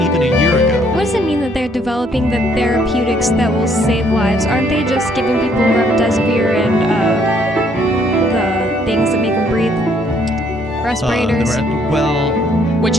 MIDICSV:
0, 0, Header, 1, 4, 480
1, 0, Start_track
1, 0, Key_signature, 2, "major"
1, 0, Tempo, 402955
1, 1096, Time_signature, 6, 3, 24, 8
1, 2555, Tempo, 374298
1, 11195, Tempo, 400534
1, 14075, Tempo, 380711
1, 16211, End_track
2, 0, Start_track
2, 0, Title_t, "Violin"
2, 0, Program_c, 0, 40
2, 0, Note_on_c, 0, 62, 72
2, 142, Note_on_c, 0, 71, 76
2, 160, Note_off_c, 0, 62, 0
2, 380, Note_on_c, 0, 74, 89
2, 398, Note_off_c, 0, 71, 0
2, 616, Note_on_c, 0, 72, 81
2, 634, Note_off_c, 0, 74, 0
2, 853, Note_off_c, 0, 72, 0
2, 859, Note_on_c, 0, 71, 71
2, 906, Note_off_c, 0, 71, 0
2, 991, Note_on_c, 0, 69, 59
2, 1107, Note_on_c, 0, 67, 57
2, 1125, Note_off_c, 0, 69, 0
2, 1834, Note_off_c, 0, 67, 0
2, 2564, Note_on_c, 0, 78, 48
2, 4720, Note_on_c, 0, 74, 54
2, 4740, Note_off_c, 0, 78, 0
2, 6151, Note_off_c, 0, 74, 0
2, 6159, Note_on_c, 0, 74, 57
2, 6874, Note_off_c, 0, 74, 0
2, 6894, Note_on_c, 0, 72, 54
2, 7606, Note_on_c, 0, 71, 59
2, 7625, Note_off_c, 0, 72, 0
2, 8324, Note_on_c, 0, 73, 62
2, 8344, Note_off_c, 0, 71, 0
2, 9740, Note_off_c, 0, 73, 0
2, 9748, Note_on_c, 0, 74, 56
2, 10470, Note_on_c, 0, 78, 54
2, 10489, Note_off_c, 0, 74, 0
2, 11196, Note_off_c, 0, 78, 0
2, 11202, Note_on_c, 0, 74, 50
2, 11898, Note_on_c, 0, 73, 51
2, 11916, Note_off_c, 0, 74, 0
2, 12620, Note_off_c, 0, 73, 0
2, 12628, Note_on_c, 0, 78, 38
2, 13293, Note_off_c, 0, 78, 0
2, 13356, Note_on_c, 0, 81, 52
2, 13579, Note_off_c, 0, 81, 0
2, 13601, Note_on_c, 0, 83, 57
2, 13697, Note_off_c, 0, 83, 0
2, 13839, Note_on_c, 0, 85, 47
2, 13934, Note_off_c, 0, 85, 0
2, 14077, Note_on_c, 0, 69, 53
2, 16186, Note_off_c, 0, 69, 0
2, 16211, End_track
3, 0, Start_track
3, 0, Title_t, "Grand piano"
3, 0, Program_c, 1, 0
3, 0, Control_c, 1, 64, 127
3, 0, Note_on_c, 1, 55, 45
3, 0, Note_on_c, 1, 64, 45
3, 0, Note_on_c, 1, 71, 49
3, 338, Note_off_c, 1, 55, 0
3, 343, Note_off_c, 1, 64, 0
3, 345, Note_off_c, 1, 71, 0
3, 384, Note_on_c, 1, 38, 61
3, 404, Control_c, 1, 64, 0
3, 600, Control_c, 1, 64, 127
3, 609, Note_off_c, 1, 38, 0
3, 620, Note_on_c, 1, 57, 41
3, 624, Note_on_c, 1, 66, 43
3, 632, Note_on_c, 1, 74, 46
3, 1051, Note_off_c, 1, 57, 0
3, 1053, Note_off_c, 1, 66, 0
3, 1057, Note_off_c, 1, 74, 0
3, 1094, Note_on_c, 1, 43, 49
3, 1119, Control_c, 1, 64, 0
3, 1330, Control_c, 1, 64, 127
3, 1333, Note_off_c, 1, 43, 0
3, 1342, Note_on_c, 1, 59, 34
3, 1348, Note_on_c, 1, 67, 37
3, 1353, Note_on_c, 1, 74, 39
3, 2026, Note_off_c, 1, 59, 0
3, 2028, Note_off_c, 1, 67, 0
3, 2031, Note_off_c, 1, 74, 0
3, 2076, Note_on_c, 1, 59, 31
3, 2081, Note_on_c, 1, 67, 32
3, 2086, Note_on_c, 1, 74, 33
3, 2508, Note_off_c, 1, 59, 0
3, 2510, Note_off_c, 1, 67, 0
3, 2512, Note_off_c, 1, 74, 0
3, 2553, Note_on_c, 1, 38, 52
3, 2577, Control_c, 1, 64, 0
3, 2679, Note_on_c, 1, 45, 38
3, 2792, Control_c, 1, 64, 127
3, 2797, Note_on_c, 1, 57, 39
3, 2873, Note_off_c, 1, 45, 0
3, 2922, Note_on_c, 1, 66, 40
3, 2992, Note_off_c, 1, 57, 0
3, 3044, Note_on_c, 1, 74, 41
3, 3113, Note_off_c, 1, 66, 0
3, 3159, Note_on_c, 1, 69, 48
3, 3234, Note_off_c, 1, 74, 0
3, 3279, Note_on_c, 1, 78, 49
3, 3351, Note_off_c, 1, 69, 0
3, 3392, Note_on_c, 1, 86, 46
3, 3471, Note_off_c, 1, 78, 0
3, 3509, Note_on_c, 1, 78, 46
3, 3588, Note_off_c, 1, 86, 0
3, 3635, Note_on_c, 1, 69, 45
3, 3708, Note_off_c, 1, 78, 0
3, 3751, Note_on_c, 1, 66, 45
3, 3832, Note_off_c, 1, 69, 0
3, 3871, Note_on_c, 1, 57, 37
3, 3950, Note_off_c, 1, 66, 0
3, 3959, Note_off_c, 1, 38, 0
3, 3995, Note_on_c, 1, 40, 56
3, 3998, Note_off_c, 1, 57, 0
3, 4027, Control_c, 1, 64, 0
3, 4118, Note_on_c, 1, 52, 39
3, 4240, Note_on_c, 1, 57, 47
3, 4245, Control_c, 1, 64, 127
3, 4312, Note_off_c, 1, 52, 0
3, 4358, Note_on_c, 1, 67, 40
3, 4433, Note_off_c, 1, 57, 0
3, 4478, Note_on_c, 1, 73, 40
3, 4551, Note_off_c, 1, 67, 0
3, 4596, Note_on_c, 1, 69, 51
3, 4670, Note_off_c, 1, 73, 0
3, 4694, Note_off_c, 1, 40, 0
3, 4714, Note_on_c, 1, 38, 59
3, 4717, Note_off_c, 1, 69, 0
3, 4741, Control_c, 1, 64, 0
3, 4836, Note_on_c, 1, 45, 43
3, 4909, Control_c, 1, 64, 127
3, 4950, Note_on_c, 1, 57, 47
3, 5026, Note_off_c, 1, 45, 0
3, 5071, Note_on_c, 1, 66, 45
3, 5144, Note_off_c, 1, 57, 0
3, 5192, Note_on_c, 1, 74, 50
3, 5264, Note_off_c, 1, 66, 0
3, 5325, Note_on_c, 1, 69, 48
3, 5386, Note_off_c, 1, 74, 0
3, 5411, Note_off_c, 1, 38, 0
3, 5441, Note_off_c, 1, 69, 0
3, 5445, Note_on_c, 1, 43, 61
3, 5462, Control_c, 1, 64, 0
3, 5563, Note_on_c, 1, 50, 47
3, 5678, Note_on_c, 1, 59, 51
3, 5702, Control_c, 1, 64, 127
3, 5753, Note_off_c, 1, 50, 0
3, 5803, Note_on_c, 1, 67, 43
3, 5871, Note_off_c, 1, 59, 0
3, 5927, Note_on_c, 1, 74, 49
3, 5994, Note_off_c, 1, 67, 0
3, 6043, Note_on_c, 1, 71, 55
3, 6117, Note_off_c, 1, 74, 0
3, 6167, Note_on_c, 1, 79, 58
3, 6237, Note_off_c, 1, 71, 0
3, 6286, Note_on_c, 1, 86, 58
3, 6360, Note_off_c, 1, 79, 0
3, 6405, Note_on_c, 1, 79, 55
3, 6480, Note_off_c, 1, 86, 0
3, 6529, Note_on_c, 1, 71, 55
3, 6600, Note_off_c, 1, 79, 0
3, 6647, Note_on_c, 1, 67, 54
3, 6722, Note_off_c, 1, 71, 0
3, 6768, Note_on_c, 1, 59, 49
3, 6841, Note_off_c, 1, 67, 0
3, 6852, Note_off_c, 1, 43, 0
3, 6888, Note_on_c, 1, 45, 70
3, 6890, Note_off_c, 1, 59, 0
3, 6916, Control_c, 1, 64, 0
3, 7013, Note_on_c, 1, 57, 51
3, 7124, Note_on_c, 1, 62, 54
3, 7131, Control_c, 1, 64, 127
3, 7203, Note_off_c, 1, 57, 0
3, 7243, Note_on_c, 1, 66, 50
3, 7318, Note_off_c, 1, 62, 0
3, 7365, Note_on_c, 1, 74, 54
3, 7437, Note_off_c, 1, 66, 0
3, 7484, Note_on_c, 1, 66, 58
3, 7558, Note_off_c, 1, 74, 0
3, 7585, Note_off_c, 1, 45, 0
3, 7604, Note_on_c, 1, 43, 68
3, 7605, Note_off_c, 1, 66, 0
3, 7633, Control_c, 1, 64, 0
3, 7724, Note_on_c, 1, 50, 50
3, 7835, Control_c, 1, 64, 127
3, 7837, Note_on_c, 1, 62, 55
3, 7914, Note_off_c, 1, 50, 0
3, 7958, Note_on_c, 1, 67, 46
3, 8030, Note_off_c, 1, 62, 0
3, 8077, Note_on_c, 1, 71, 57
3, 8150, Note_off_c, 1, 67, 0
3, 8196, Note_on_c, 1, 74, 51
3, 8268, Note_off_c, 1, 71, 0
3, 8294, Note_off_c, 1, 43, 0
3, 8314, Note_on_c, 1, 45, 68
3, 8315, Note_off_c, 1, 74, 0
3, 8343, Control_c, 1, 64, 0
3, 8429, Note_on_c, 1, 52, 49
3, 8540, Control_c, 1, 64, 127
3, 8545, Note_on_c, 1, 61, 52
3, 8620, Note_off_c, 1, 52, 0
3, 8657, Note_on_c, 1, 64, 52
3, 8738, Note_off_c, 1, 61, 0
3, 8778, Note_on_c, 1, 69, 52
3, 8854, Note_off_c, 1, 64, 0
3, 8905, Note_on_c, 1, 73, 59
3, 8975, Note_off_c, 1, 69, 0
3, 9021, Note_on_c, 1, 76, 54
3, 9097, Note_off_c, 1, 73, 0
3, 9140, Note_on_c, 1, 81, 52
3, 9215, Note_off_c, 1, 76, 0
3, 9261, Note_on_c, 1, 76, 55
3, 9334, Note_off_c, 1, 81, 0
3, 9377, Note_on_c, 1, 73, 49
3, 9454, Note_off_c, 1, 76, 0
3, 9501, Note_on_c, 1, 64, 52
3, 9572, Note_off_c, 1, 73, 0
3, 9622, Note_on_c, 1, 61, 47
3, 9695, Note_off_c, 1, 64, 0
3, 9701, Note_off_c, 1, 45, 0
3, 9734, Note_on_c, 1, 35, 67
3, 9744, Note_off_c, 1, 61, 0
3, 9769, Control_c, 1, 64, 0
3, 9857, Note_on_c, 1, 42, 47
3, 9981, Note_on_c, 1, 59, 47
3, 9986, Control_c, 1, 64, 127
3, 10055, Note_off_c, 1, 42, 0
3, 10105, Note_on_c, 1, 62, 47
3, 10177, Note_off_c, 1, 59, 0
3, 10223, Note_on_c, 1, 66, 48
3, 10297, Note_off_c, 1, 62, 0
3, 10346, Note_on_c, 1, 71, 52
3, 10415, Note_off_c, 1, 66, 0
3, 10458, Note_on_c, 1, 74, 48
3, 10537, Note_off_c, 1, 71, 0
3, 10588, Note_on_c, 1, 78, 55
3, 10654, Note_off_c, 1, 74, 0
3, 10714, Note_on_c, 1, 74, 49
3, 10780, Note_off_c, 1, 78, 0
3, 10833, Note_on_c, 1, 71, 48
3, 10904, Note_off_c, 1, 74, 0
3, 10957, Note_on_c, 1, 62, 51
3, 11025, Note_off_c, 1, 71, 0
3, 11077, Note_on_c, 1, 59, 41
3, 11144, Note_off_c, 1, 35, 0
3, 11149, Note_off_c, 1, 62, 0
3, 11194, Note_on_c, 1, 43, 54
3, 11196, Note_off_c, 1, 59, 0
3, 11217, Control_c, 1, 64, 0
3, 11313, Note_on_c, 1, 50, 40
3, 11427, Note_on_c, 1, 59, 46
3, 11437, Control_c, 1, 64, 127
3, 11494, Note_off_c, 1, 50, 0
3, 11543, Note_on_c, 1, 62, 39
3, 11610, Note_off_c, 1, 59, 0
3, 11662, Note_on_c, 1, 67, 39
3, 11728, Note_off_c, 1, 62, 0
3, 11781, Note_on_c, 1, 71, 43
3, 11848, Note_off_c, 1, 67, 0
3, 11871, Note_off_c, 1, 43, 0
3, 11896, Note_off_c, 1, 71, 0
3, 11904, Note_on_c, 1, 45, 53
3, 11916, Control_c, 1, 64, 0
3, 12020, Note_on_c, 1, 52, 39
3, 12124, Control_c, 1, 64, 127
3, 12137, Note_on_c, 1, 57, 38
3, 12208, Note_off_c, 1, 52, 0
3, 12255, Note_on_c, 1, 61, 40
3, 12327, Note_off_c, 1, 57, 0
3, 12375, Note_on_c, 1, 64, 41
3, 12448, Note_off_c, 1, 61, 0
3, 12499, Note_on_c, 1, 69, 34
3, 12569, Note_off_c, 1, 64, 0
3, 12602, Note_off_c, 1, 45, 0
3, 12618, Note_on_c, 1, 38, 46
3, 12620, Note_off_c, 1, 69, 0
3, 12643, Control_c, 1, 64, 0
3, 12745, Note_on_c, 1, 45, 35
3, 12811, Control_c, 1, 64, 127
3, 12865, Note_on_c, 1, 57, 37
3, 12938, Note_off_c, 1, 45, 0
3, 12994, Note_on_c, 1, 62, 33
3, 13059, Note_off_c, 1, 57, 0
3, 13115, Note_on_c, 1, 66, 35
3, 13185, Note_off_c, 1, 62, 0
3, 13235, Note_on_c, 1, 69, 38
3, 13306, Note_off_c, 1, 66, 0
3, 13358, Note_on_c, 1, 74, 42
3, 13426, Note_off_c, 1, 69, 0
3, 13475, Note_on_c, 1, 78, 41
3, 13548, Note_off_c, 1, 74, 0
3, 13603, Note_on_c, 1, 74, 38
3, 13668, Note_off_c, 1, 78, 0
3, 13723, Note_on_c, 1, 69, 34
3, 13793, Note_off_c, 1, 74, 0
3, 13841, Note_on_c, 1, 62, 37
3, 13914, Note_off_c, 1, 69, 0
3, 13963, Note_on_c, 1, 57, 33
3, 14030, Note_off_c, 1, 62, 0
3, 14031, Note_off_c, 1, 38, 0
3, 14077, Note_off_c, 1, 57, 0
3, 14082, Note_on_c, 1, 38, 52
3, 14101, Control_c, 1, 64, 0
3, 14197, Note_on_c, 1, 45, 35
3, 14297, Control_c, 1, 64, 127
3, 14317, Note_on_c, 1, 57, 39
3, 14392, Note_off_c, 1, 45, 0
3, 14438, Note_on_c, 1, 62, 37
3, 14513, Note_off_c, 1, 57, 0
3, 14558, Note_on_c, 1, 66, 38
3, 14635, Note_off_c, 1, 62, 0
3, 14679, Note_on_c, 1, 69, 43
3, 14755, Note_off_c, 1, 66, 0
3, 14791, Note_on_c, 1, 74, 44
3, 14875, Note_off_c, 1, 69, 0
3, 14916, Note_on_c, 1, 78, 41
3, 14991, Note_off_c, 1, 74, 0
3, 15035, Note_on_c, 1, 74, 38
3, 15112, Note_off_c, 1, 78, 0
3, 15150, Note_on_c, 1, 69, 40
3, 15231, Note_off_c, 1, 74, 0
3, 15275, Note_on_c, 1, 62, 41
3, 15348, Note_off_c, 1, 69, 0
3, 15391, Note_on_c, 1, 57, 38
3, 15470, Note_off_c, 1, 62, 0
3, 15483, Note_off_c, 1, 38, 0
3, 15509, Note_on_c, 1, 40, 55
3, 15516, Note_off_c, 1, 57, 0
3, 15545, Control_c, 1, 64, 0
3, 15634, Note_on_c, 1, 52, 36
3, 15745, Note_on_c, 1, 57, 40
3, 15778, Control_c, 1, 64, 127
3, 15828, Note_off_c, 1, 52, 0
3, 15867, Note_on_c, 1, 61, 37
3, 15942, Note_off_c, 1, 57, 0
3, 15986, Note_on_c, 1, 67, 36
3, 16063, Note_off_c, 1, 61, 0
3, 16101, Note_on_c, 1, 69, 43
3, 16181, Note_off_c, 1, 67, 0
3, 16206, Note_off_c, 1, 40, 0
3, 16211, Note_off_c, 1, 69, 0
3, 16211, End_track
4, 0, Start_track
4, 0, Title_t, "Cello"
4, 0, Program_c, 2, 42
4, 0, Note_on_c, 2, 55, 55
4, 329, Note_off_c, 2, 55, 0
4, 382, Note_on_c, 2, 54, 60
4, 1092, Note_on_c, 2, 59, 48
4, 1110, Note_off_c, 2, 54, 0
4, 1778, Note_off_c, 2, 59, 0
4, 1822, Note_on_c, 2, 59, 51
4, 1918, Note_off_c, 2, 59, 0
4, 2079, Note_on_c, 2, 55, 42
4, 2315, Note_off_c, 2, 55, 0
4, 2327, Note_on_c, 2, 64, 50
4, 2554, Note_off_c, 2, 64, 0
4, 2568, Note_on_c, 2, 62, 73
4, 3050, Note_on_c, 2, 66, 72
4, 3070, Note_off_c, 2, 62, 0
4, 3285, Note_off_c, 2, 66, 0
4, 3290, Note_on_c, 2, 64, 82
4, 3384, Note_off_c, 2, 64, 0
4, 3521, Note_on_c, 2, 62, 67
4, 3770, Note_on_c, 2, 61, 77
4, 3790, Note_off_c, 2, 62, 0
4, 3899, Note_on_c, 2, 59, 62
4, 3919, Note_off_c, 2, 61, 0
4, 4007, Note_on_c, 2, 57, 78
4, 4026, Note_off_c, 2, 59, 0
4, 4238, Note_on_c, 2, 61, 71
4, 4258, Note_off_c, 2, 57, 0
4, 4476, Note_on_c, 2, 59, 74
4, 4496, Note_off_c, 2, 61, 0
4, 4598, Note_off_c, 2, 59, 0
4, 4613, Note_on_c, 2, 57, 73
4, 4658, Note_off_c, 2, 57, 0
4, 4723, Note_on_c, 2, 57, 78
4, 4826, Note_off_c, 2, 57, 0
4, 5095, Note_on_c, 2, 55, 64
4, 5191, Note_on_c, 2, 54, 81
4, 5210, Note_off_c, 2, 55, 0
4, 5433, Note_off_c, 2, 54, 0
4, 5443, Note_on_c, 2, 62, 83
4, 5912, Note_on_c, 2, 69, 86
4, 5931, Note_off_c, 2, 62, 0
4, 6158, Note_on_c, 2, 67, 83
4, 6178, Note_off_c, 2, 69, 0
4, 6391, Note_off_c, 2, 67, 0
4, 6399, Note_on_c, 2, 66, 80
4, 6646, Note_on_c, 2, 64, 86
4, 6665, Note_off_c, 2, 66, 0
4, 6774, Note_on_c, 2, 62, 85
4, 6794, Note_off_c, 2, 64, 0
4, 6882, Note_off_c, 2, 62, 0
4, 6890, Note_on_c, 2, 60, 103
4, 7129, Note_on_c, 2, 66, 91
4, 7148, Note_off_c, 2, 60, 0
4, 7369, Note_on_c, 2, 64, 93
4, 7389, Note_off_c, 2, 66, 0
4, 7488, Note_off_c, 2, 64, 0
4, 7507, Note_on_c, 2, 62, 83
4, 7611, Note_off_c, 2, 62, 0
4, 7619, Note_on_c, 2, 62, 92
4, 7978, Note_on_c, 2, 61, 75
4, 7998, Note_off_c, 2, 62, 0
4, 8068, Note_off_c, 2, 61, 0
4, 8076, Note_on_c, 2, 62, 87
4, 8194, Note_off_c, 2, 62, 0
4, 8204, Note_on_c, 2, 64, 86
4, 8250, Note_off_c, 2, 64, 0
4, 8314, Note_on_c, 2, 66, 95
4, 8788, Note_on_c, 2, 64, 89
4, 8808, Note_off_c, 2, 66, 0
4, 9009, Note_off_c, 2, 64, 0
4, 9017, Note_on_c, 2, 67, 96
4, 9489, Note_off_c, 2, 67, 0
4, 9495, Note_on_c, 2, 69, 85
4, 9593, Note_off_c, 2, 69, 0
4, 9736, Note_on_c, 2, 66, 99
4, 10224, Note_on_c, 2, 64, 85
4, 10243, Note_off_c, 2, 66, 0
4, 10452, Note_off_c, 2, 64, 0
4, 10459, Note_on_c, 2, 62, 75
4, 10937, Note_off_c, 2, 62, 0
4, 11192, Note_on_c, 2, 64, 78
4, 11622, Note_off_c, 2, 64, 0
4, 11652, Note_on_c, 2, 67, 70
4, 11881, Note_on_c, 2, 66, 73
4, 11899, Note_off_c, 2, 67, 0
4, 12367, Note_on_c, 2, 64, 69
4, 12385, Note_off_c, 2, 66, 0
4, 12614, Note_off_c, 2, 64, 0
4, 12619, Note_on_c, 2, 62, 60
4, 13336, Note_off_c, 2, 62, 0
4, 14087, Note_on_c, 2, 62, 69
4, 14563, Note_on_c, 2, 66, 72
4, 14582, Note_off_c, 2, 62, 0
4, 14802, Note_off_c, 2, 66, 0
4, 14810, Note_on_c, 2, 64, 70
4, 15046, Note_on_c, 2, 62, 67
4, 15065, Note_off_c, 2, 64, 0
4, 15278, Note_off_c, 2, 62, 0
4, 15285, Note_on_c, 2, 61, 67
4, 15333, Note_off_c, 2, 61, 0
4, 15420, Note_on_c, 2, 59, 57
4, 15465, Note_off_c, 2, 59, 0
4, 15523, Note_on_c, 2, 57, 65
4, 15763, Note_on_c, 2, 61, 64
4, 15782, Note_off_c, 2, 57, 0
4, 15995, Note_off_c, 2, 61, 0
4, 16003, Note_on_c, 2, 59, 62
4, 16124, Note_on_c, 2, 57, 58
4, 16143, Note_off_c, 2, 59, 0
4, 16211, Note_off_c, 2, 57, 0
4, 16211, End_track
0, 0, End_of_file